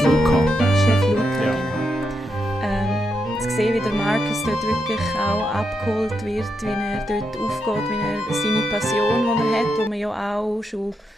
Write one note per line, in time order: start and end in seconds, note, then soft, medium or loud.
0.04 0.53 D#2 medium
0.04 0.13 C4 medium
0.04 0.49 A#4 loud
0.04 0.12 G5 medium
0.32 0.40 C4 medium
0.32 0.40 G5 medium
0.47 0.61 C5 medium
0.59 1.09 G2 medium
0.59 0.67 B3 medium
0.59 1.03 D5 loud
0.59 0.68 F5 medium
0.87 0.95 B3 medium
0.87 0.97 F5 medium
1.02 1.15 B4 medium
1.16 1.67 C3 medium
1.16 1.24 C4 medium
1.16 2.00 C5 medium
1.16 1.25 D#5 medium
1.44 1.53 C4 soft
1.44 1.52 D#5 soft
1.73 2.24 C3 medium
1.73 2.04 D#4 medium
1.73 1.81 D#5 soft
2.02 2.30 D4 soft
2.02 2.10 D#5 soft
2.30 2.69 G2 soft
2.30 2.69 G4 soft
2.30 2.81 C5 soft
2.30 2.73 G5 soft
2.71 3.24 G#2 soft
2.71 3.24 G#4 medium
2.71 3.26 G#5 medium
2.86 3.12 D#5 soft
3.13 3.38 C5 soft
3.25 3.31 A#2 medium
3.25 3.39 A#4 soft
3.25 3.40 A#5 medium
3.38 3.78 B2 medium
3.38 3.93 B4 medium
3.38 3.80 B4 medium
3.38 3.79 B5 medium
3.78 3.91 C3 medium
3.78 3.91 C5 medium
3.78 3.92 C6 medium
3.91 4.44 D3 medium
3.91 4.18 G4 soft
3.91 4.44 D5 medium
3.91 4.46 D6 medium
4.19 4.27 B4 soft
4.44 4.52 D#2 medium
4.44 5.52 C5 medium
4.44 4.54 C5 soft
4.44 4.88 C6 medium
4.71 4.79 D#2 medium
4.71 4.80 C5 medium
4.86 4.98 D6 medium
4.98 5.06 F2 medium
4.98 5.08 D5 soft
4.98 5.42 C6 medium
5.26 5.34 F2 medium
5.26 5.36 D5 soft
5.40 5.53 G#5 medium
5.53 5.61 G2 medium
5.53 5.62 C5 soft
5.53 6.04 D#5 medium
5.53 6.37 G5 medium
5.81 5.89 G2 soft
5.81 5.90 C5 soft
6.09 6.17 G2 soft
6.09 6.19 B4 soft
6.37 6.45 G2 soft
6.37 6.47 B4 soft
6.37 6.66 D5 soft
6.64 6.74 C3 soft
6.64 6.74 D#5 soft
6.64 7.03 G5 medium
6.93 7.01 C3 soft
6.93 7.02 D#5 soft
7.07 7.15 G#5 medium
7.21 7.29 C3 soft
7.21 7.78 C5 soft
7.21 7.29 D#5 soft
7.34 7.61 C6 medium
7.48 7.56 C3 soft
7.48 7.57 D#5 soft
7.62 7.67 A#5 medium
7.74 7.83 D3 medium
7.74 7.84 B4 soft
7.74 8.28 B4 medium
7.74 8.14 B5 medium
8.02 8.10 D3 medium
8.02 8.10 B4 soft
8.16 8.29 C6 medium
8.29 8.37 D3 medium
8.29 8.85 B4 medium
8.29 8.38 B4 medium
8.29 8.82 D6 medium
8.55 8.63 D3 medium
8.55 8.64 B4 soft
8.82 8.90 C3 medium
8.82 8.91 G4 medium
8.82 9.38 C5 medium
8.82 9.23 A5 medium
9.09 9.17 C3 medium
9.09 9.17 G4 medium
9.25 9.39 A#5 medium
9.37 9.45 D3 medium
9.37 9.45 F#4 medium
9.37 9.87 A4 medium
9.37 9.79 C6 medium
9.65 9.73 D3 medium
9.65 9.73 F#4 soft
9.80 9.85 A5 medium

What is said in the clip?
Luca. Chef Luca, ja. genau. Ähm, zu sehen, wie der Marcus dort wirklich auch abgeholt wird, wie er dort aufgeht, wie er seine Passion, die er hat, wo man ja auch schon